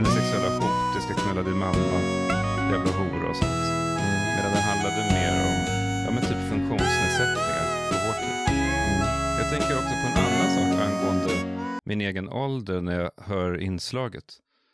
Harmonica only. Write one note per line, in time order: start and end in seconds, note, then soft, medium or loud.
0.05 0.57 D#5 loud
0.60 0.98 B4 medium
0.98 1.13 A#4 medium
1.17 1.30 B4 medium
1.45 3.10 C#5 medium
3.42 4.00 E5 medium
3.99 4.54 G#5 medium
4.55 4.85 G#5 loud
4.83 6.51 F#5 medium
6.79 7.20 G#5 loud
7.20 7.31 F#5 loud
7.36 7.74 E5 medium
7.74 7.88 D#5 medium
7.92 8.20 E5 loud
8.19 8.49 F#5 medium
8.47 9.05 G#5 medium
9.03 9.59 E5 medium
9.59 9.90 E5 medium
9.88 10.16 G#5 medium
10.16 10.74 F#5 loud
10.72 11.27 D#5 medium
11.28 11.40 C#5 medium
11.56 11.79 B4 medium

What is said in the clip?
Eller sexuella hot. Jag ska knulla din mamma, jävla hora och sånt. Mm. Medan det handlade mer om, ja men typ funktionsnedsättningar på vår tid. Mm. Jag tänker också på en annan sak angående min egen ålder när jag hör inslaget.